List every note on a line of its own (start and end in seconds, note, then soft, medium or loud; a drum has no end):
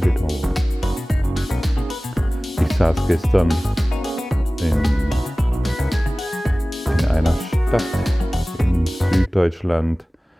0.02 0.12 B1 loud
0.02 0.13 B3 medium
0.02 0.40 C#4 medium
0.02 0.40 D#4 medium
0.02 0.40 F#4 medium
0.02 0.39 A#4 medium
0.02 kick loud
0.02 shaker medium
0.17 shaker soft
0.29 open hi-hat loud
0.43 0.52 F#1 loud
0.43 0.79 C#4 medium
0.43 0.80 D#4 medium
0.43 0.80 F#4 medium
0.43 0.79 A#4 medium
0.43 shaker medium
0.56 0.60 F#4 loud
0.56 kick loud
0.56 snare loud
0.56 shaker medium
0.71 shaker soft
0.82 0.92 F#1 loud
0.82 0.96 A#3 medium
0.82 0.96 C#4 medium
0.82 0.96 D#4 medium
0.82 0.97 F#4 loud
0.82 0.90 B4 medium
0.82 open hi-hat loud
0.97 1.03 B2 medium
0.97 shaker medium
1.10 1.44 F#1 loud
1.10 1.20 D#4 medium
1.10 kick loud
1.10 shaker medium
1.23 1.47 A#3 medium
1.23 1.47 C#4 medium
1.23 1.47 D#4 medium
1.23 1.48 F#4 medium
1.23 shaker soft
1.36 1.43 F#3 medium
1.36 snare medium
1.36 open hi-hat loud
1.50 1.59 B1 medium
1.50 1.71 A#3 medium
1.50 1.60 B3 medium
1.50 1.71 C#4 medium
1.50 1.71 D#4 medium
1.50 1.71 A#4 loud
1.50 shaker medium
1.63 kick loud
1.63 snare loud
1.63 shaker medium
1.76 1.81 B2 loud
1.76 1.89 A#3 medium
1.76 1.89 C#4 medium
1.76 1.89 D#4 medium
1.76 1.90 G#4 medium
1.76 shaker soft
1.90 1.97 B4 medium
1.90 open hi-hat medium
2.04 2.10 B2 medium
2.04 shaker medium
2.16 2.26 G#1 loud
2.16 2.27 G#3 medium
2.16 2.54 A#3 medium
2.16 2.54 B3 medium
2.16 2.54 C#4 medium
2.16 2.54 F#4 medium
2.16 kick loud
2.16 shaker medium
2.31 shaker soft
2.44 open hi-hat medium
2.57 2.66 D#2 loud
2.57 2.94 A#3 medium
2.57 2.94 B3 medium
2.57 2.94 C#4 medium
2.57 2.94 F#4 medium
2.57 shaker medium
2.70 2.74 D#4 loud
2.70 kick loud
2.70 snare loud
2.70 shaker medium
2.85 shaker soft
2.97 3.07 F#1 loud
2.97 3.10 A#3 medium
2.97 3.11 B3 medium
2.97 3.11 C#4 medium
2.97 3.11 F#4 loud
2.97 3.04 G#4 medium
2.97 open hi-hat loud
3.11 3.17 G#2 medium
3.11 shaker medium
3.24 3.34 B3 medium
3.24 kick loud
3.24 shaker medium
3.38 3.62 A#3 medium
3.38 3.62 B3 medium
3.38 3.62 C#4 medium
3.38 3.62 F#4 medium
3.38 shaker soft
3.50 3.57 G#4 medium
3.50 snare medium
3.50 open hi-hat loud
3.64 3.73 G#1 medium
3.64 3.71 G#4 medium
3.64 shaker medium
3.77 3.82 G#3 medium
3.77 3.88 A#3 medium
3.77 3.88 B3 medium
3.77 3.88 C#4 medium
3.77 3.88 F#4 medium
3.77 kick loud
3.77 snare loud
3.77 shaker medium
3.91 4.02 A#3 loud
3.91 4.02 B3 medium
3.91 4.02 C#4 medium
3.91 4.01 D#4 loud
3.91 4.03 F#4 loud
3.91 shaker soft
4.04 4.17 A#3 medium
4.04 4.18 B3 medium
4.04 4.18 C#4 medium
4.04 4.08 G#4 medium
4.04 4.18 G#4 medium
4.04 open hi-hat loud
4.18 4.28 B3 loud
4.18 shaker medium
4.30 4.41 C#2 loud
4.30 4.68 B3 medium
4.30 4.41 C#4 medium
4.30 4.68 D#4 medium
4.30 4.68 E4 medium
4.30 4.69 F#4 medium
4.30 kick loud
4.30 shaker medium
4.46 shaker soft
4.58 open hi-hat loud
4.71 4.81 G#1 loud
4.71 5.08 B3 medium
4.71 5.08 D#4 medium
4.71 5.08 E4 medium
4.71 5.08 F#4 medium
4.71 5.11 B4 medium
4.71 shaker medium
4.84 4.89 G#4 loud
4.84 kick loud
4.84 snare loud
4.84 shaker medium
4.99 shaker soft
5.11 5.21 B1 loud
5.11 5.25 B3 medium
5.11 5.25 D#4 medium
5.11 5.25 E4 medium
5.11 5.25 F#4 loud
5.11 5.18 C#5 medium
5.11 open hi-hat loud
5.25 5.32 C#3 medium
5.25 shaker medium
5.38 5.72 B1 loud
5.38 5.49 E4 medium
5.38 kick loud
5.38 shaker medium
5.51 5.76 B3 medium
5.51 5.76 D#4 medium
5.51 5.76 E4 medium
5.51 5.76 F#4 medium
5.51 shaker soft
5.65 5.72 G#3 medium
5.65 5.89 B4 loud
5.65 snare medium
5.65 open hi-hat loud
5.78 5.88 C#2 medium
5.78 5.99 B3 loud
5.78 5.88 C#4 medium
5.78 5.99 D#4 medium
5.78 5.99 E4 medium
5.78 6.00 A#4 loud
5.78 shaker medium
5.92 6.06 G#4 medium
5.92 kick loud
5.92 snare loud
5.92 shaker medium
6.05 6.09 C#3 loud
6.05 6.17 B3 medium
6.05 6.17 D#4 medium
6.05 6.17 E4 medium
6.05 6.17 G#4 medium
6.05 shaker soft
6.18 6.59 G#4 medium
6.18 6.25 F#5 medium
6.18 open hi-hat loud
6.32 6.39 F#3 medium
6.32 shaker medium
6.45 6.55 F#1 loud
6.45 6.82 A#3 medium
6.45 6.82 C#4 medium
6.45 6.83 E4 medium
6.45 6.56 F#4 medium
6.45 6.83 G#4 medium
6.45 kick loud
6.45 shaker medium
6.60 shaker soft
6.72 open hi-hat loud
6.85 6.95 C#2 loud
6.85 7.22 A#3 medium
6.85 7.23 C#4 medium
6.85 7.23 E4 medium
6.85 6.99 G#4 medium
6.85 7.23 G#4 medium
6.85 shaker medium
6.99 7.03 C#5 loud
6.99 kick loud
6.99 snare loud
6.99 shaker medium
7.14 shaker soft
7.25 7.35 E1 loud
7.25 7.39 A#3 loud
7.25 7.39 C#4 medium
7.25 7.39 E4 medium
7.25 7.40 G#4 loud
7.25 7.33 F#5 medium
7.25 open hi-hat loud
7.40 7.46 F#3 medium
7.40 shaker medium
7.52 8.28 F#4 loud
7.52 7.63 A#4 medium
7.52 kick loud
7.52 shaker medium
7.67 7.90 A#3 medium
7.67 7.90 C#4 medium
7.67 7.91 E4 medium
7.67 7.91 G#4 medium
7.67 shaker soft
7.79 7.86 C#4 medium
7.79 snare medium
7.79 open hi-hat loud
7.93 8.02 F#1 medium
7.93 8.14 A#3 medium
7.93 8.14 C#4 medium
7.93 8.14 E4 medium
7.93 8.03 F#4 medium
7.93 8.14 C#5 loud
7.93 shaker medium
8.06 kick loud
8.06 snare loud
8.06 shaker medium
8.20 8.24 F#3 loud
8.20 8.32 A#3 medium
8.20 8.32 C#4 medium
8.20 8.33 E4 medium
8.20 8.33 A#4 medium
8.20 shaker soft
8.33 8.43 E1 medium
8.33 8.40 F#5 medium
8.33 open hi-hat loud
8.47 8.53 F#3 medium
8.47 shaker medium
8.59 8.69 B1 loud
8.59 8.70 B3 medium
8.59 8.97 C#4 medium
8.59 8.97 D#4 medium
8.59 8.97 F#4 medium
8.59 8.97 A#4 medium
8.59 kick loud
8.59 shaker medium
8.74 shaker soft
8.86 open hi-hat loud
9.00 9.09 F#1 loud
9.00 9.27 C#4 medium
9.00 9.27 D#4 medium
9.00 9.27 F#4 medium
9.00 9.27 B4 loud
9.00 9.27 B4 medium
9.00 shaker medium
9.13 9.17 F#4 loud
9.13 kick loud
9.13 snare loud
9.13 shaker medium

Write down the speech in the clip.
Bedrohung. Ich saß gestern in, in einer Stadt in Süddeutschland,